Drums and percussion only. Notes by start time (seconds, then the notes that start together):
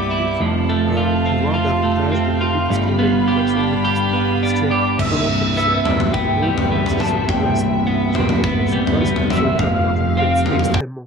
4.99 kick, floor tom, crash
5.85 floor tom
6.00 floor tom
6.14 kick, floor tom
6.58 floor tom
6.86 floor tom
7.00 floor tom
7.29 kick, floor tom
8.15 floor tom
8.29 floor tom
8.44 kick, floor tom
8.87 floor tom
9.16 floor tom
9.30 floor tom
9.59 kick, floor tom
10.46 floor tom
10.59 floor tom
10.74 kick, floor tom